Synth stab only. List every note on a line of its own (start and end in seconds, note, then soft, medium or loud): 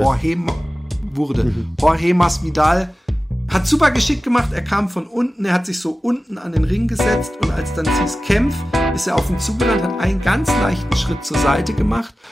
6.99 7.21 B3 loud
6.99 7.21 D4 medium
6.99 7.21 F#4 medium
6.99 7.21 B4 loud
7.87 8.08 B3 medium
7.87 8.08 D4 medium
7.87 8.08 F#4 medium
7.87 8.08 B4 loud
8.09 8.18 F#4 soft
8.09 8.18 B4 soft
8.73 8.95 B3 medium
8.73 8.95 E4 medium
8.73 8.95 G4 medium
8.73 8.95 B4 loud
9.61 9.81 B3 medium
9.61 9.82 E4 medium
9.61 9.82 G4 medium
9.61 9.82 B4 loud
9.83 10.03 B3 medium
9.83 10.03 E4 medium
9.83 10.04 G4 medium
9.83 10.04 B4 medium
10.48 10.69 B3 loud
10.48 10.69 D4 medium
10.48 10.69 F#4 medium
10.48 10.69 B4 loud
11.35 11.56 B3 medium
11.35 11.56 D4 medium
11.35 11.56 F#4 medium
11.35 11.57 B4 loud
11.57 11.66 F#4 soft
11.57 11.66 B4 soft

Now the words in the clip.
Jorge, Wurde. Jorge Masvidal hat super geschickt gemacht. Er kam von unten, er hat sich so unten an den Ring gesetzt. Und als dann hieß Kämpf, ist er auf ihn zugerannt, hat einen ganz leichten Schritt zur Seite gemacht.